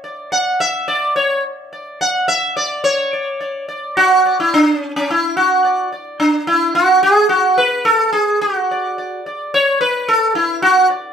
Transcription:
sitar
0.04 D5
0.32 F#5
0.60 E5
0.88 D5
1.16 C#5
1.73 D5
2.01 F#5
2.28 E5
2.57 D5
2.84 C#5
3.13 D5
3.41 D5
3.69 D5
3.97 F#4
4.26 D5
4.40 E4
4.54 D4
4.76 C#4
4.96 C#4
5.10 E4
5.37 F#4
5.65 D5
5.92 D5
6.20 D4
6.47 E4
6.75 F#4
7.03 G#4
7.29 F#4
7.58 B4
7.85 A4
8.13 G#4
8.41 F#4
8.71 D5
8.98 D5
9.26 D5
9.54 C#5
9.81 B4
10.09 A4
10.35 E4
10.62 F#4
10.90 D5

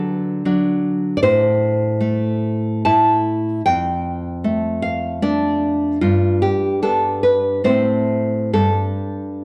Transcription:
nylon-string guitar
Already playing: D3 F#3 A4
0.45 F#3 D4
1.17 D5
1.23 A2 C5
2.01 A3
2.85 A3 E4 A5
3.66 F2 G5
4.44 A3
4.82 F5
5.22 A3 D4 D5
6.01 G2 F4
6.42 G4
6.82 B3 D4 A4
7.23 B4
7.64 A2 A3 C4 C5
8.53 G2 A4

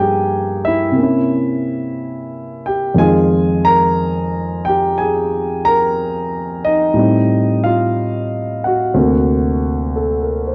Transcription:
grand piano
Already playing: G2 F3 A#3 C#4 G#4 G5 G#5
0.00 G4
0.65 E4 E5
0.92 C3 A#3
0.99 C#4 E4
2.66 G4 G5
2.95 F2 D#3 G#3 G#5
3.00 F4 G#4
3.65 A#4 A#5
4.65 G4 G5
4.98 G#4 G#5
5.65 A#4 A#5
6.64 D#4 D#5
6.94 A2 G3 C4
6.99 D#4
7.64 F4 F5
8.64 F#4 F#5
8.94 D2 C3 A#3
8.99 F#4
9.96 A4
10.21 A#4
10.47 C5

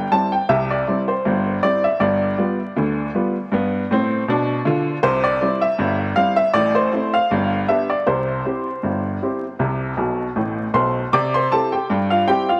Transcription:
upright piano
0.11 G3 C4 E4 A5
0.32 G5
0.49 C2 C3 E5
0.71 D5
0.88 G3 C4 E4
1.08 C5
1.25 G1 G2
1.63 G3 C4 E4 D5
1.84 E5
2.00 G1 G2 D5
2.38 G3 B3 F4
2.77 D2 D3
3.15 G3 B3 F4
3.52 G2 B3
3.91 A2 C4
4.28 B2 D4
4.65 D3 F4
5.03 C2 C3 C5
5.24 D5
5.41 G3 C4 E4
5.61 E5
5.78 G1 G2
6.16 G3 C4 E4 F5
6.36 E5
6.54 A1 A2 D5
6.75 C5
6.93 A3 C4 E4
7.14 F5
7.31 G1 G2
7.68 B3 D4 G4 E5
7.90 D5
8.07 C2 C3 C5
8.45 C4 E4 G4
8.83 G1 G2
9.22 C4 E4 G4
9.59 C2 C3
9.97 B1 B2
10.36 A1 A2
10.74 B1 B2 C5 C6
11.13 C3 D5 D6
11.34 C5 C6
11.52 C4 E4 G4 A4 A5
11.72 G4 G5
11.90 G2
12.10 F4 F5
12.27 C4 E4 G4 G5
12.49 F4 F5

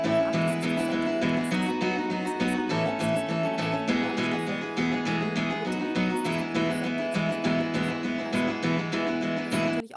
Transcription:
steel-string acoustic guitar
0.04 A2 E3 A3 C#4 E4
0.18 A3 C#4 E4
0.33 E2 B2 E3 G#3 B3 E4
0.48 E3 G#3 B3 E4
0.62 E2 B2 E3 G#3 B3 E4
0.77 E3 G#3 B3 E4
0.92 E3 G#3 B3 E4
1.06 E3 G#3 B3 E4
1.21 E2 B2 E3 G#3 B3 E4
1.36 E3 G#3 B3 E4
1.51 B2 F#3 B3 D#4 F#4
1.66 B3 D#4 F#4
1.81 B2 F#3 B3 D#4 F#4
1.96 B3 D#4 F#4
2.10 F#3 B3 D#4 F#4
2.25 B3 D#4 F#4
2.40 B2 F#3 B3 D#4 F#4
2.54 B3 D#4 F#4
2.69 A2 E3 A3 C#4 A4
2.84 A3 C#4 A4
2.99 A2 E3 A3 C#4 A4
3.14 A3 C#4 A4
3.28 E3 A3 C#4 A4
3.43 A3 C#4 A4
3.58 A2 E3 A3 C#4 A4
3.72 A3 C#4 A4
3.88 E2 B2 E3 G#3 B3 G#4
4.02 E3 G#3 B3 G#4
4.17 E2 B2 E3 G#3 B3 G#4
4.32 E3 G#3 B3 G#4
4.46 E3 G#3 B3 G#4
4.61 E3 G#3 B3 G#4
4.77 E2 B2 E3 G#3 B3 G#4
4.92 E3 G#3 B3 G#4
5.05 E2 B2 E3 G#3 B3 G#4
5.21 E3 G#3 B3 G#4
5.36 E2 B2 E3 G#3 B3 G#4
5.50 E3 G#3 B3 G#4
5.65 F#3 B3 D#4 F#4
5.79 B3 D#4 F#4
5.95 B2 F#3 B3 D#4 F#4
6.10 B3 D#4 F#4
6.24 E2 B2 E3 G#3 B3 E4
6.40 E3 G#3 B3 E4
6.54 E2 B2 E3 G#3 B3 E4
6.69 E3 G#3 B3 E4
6.84 E3 G#3 B3 E4
6.99 E3 G#3 B3 E4
7.14 E2 B2 E3 G#3 B3 E4
7.29 E3 G#3 B3 E4
7.44 E2 B2 E3 G#3 B3 E4
7.58 E3 G#3 B3 E4
7.74 E2 B2 E3 G#3 B3 E4
7.88 E3 G#3 B3 E4
8.03 E3 G#3 B3 E4
8.18 E3 G#3 B3 E4
8.32 E2 B2 E3 G#3 B3 E4
8.47 E3 G#3 B3 E4
8.62 E2 B2 E3 G#3 B3 E4
8.77 E3 G#3 B3 E4
8.92 E2 B2 E3 G#3 B3 E4
9.07 E3 G#3 B3 E4
9.21 E3 G#3 B3 E4
9.37 E3 G#3 B3 E4
9.51 E2 B2 E3 G#3 B3 E4
9.65 E3 G#3 B3 E4

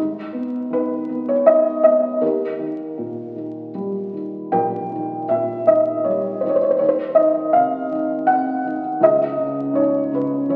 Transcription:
felt piano
Already playing: G#2
0.33 B3
0.70 D#3 B4
1.09 B3
1.29 C#5
1.46 D#4 D#5
1.84 B3 D#5
2.21 D#2 G4 A#4
2.59 D#3
2.98 A#2
3.36 D#3
3.75 G3
4.14 D#3
4.52 A#1 A#4 G5
4.91 D#3
5.29 A#2 E5
5.67 D#3 D#5
6.04 G3 C#5
6.41 D#3 C5
6.49 C#5
6.56 C5
6.63 C#5
6.71 C5
6.79 D#2 C#5
6.89 C5
7.15 D#3 D#5
7.53 C3 F5
7.91 D#3
8.27 C4 F#5
8.65 D#3
9.01 C#2 G#4 D#5
9.38 C#3
9.73 G#2 C#5
10.11 C#3 B4
10.49 E3 E4 C#5

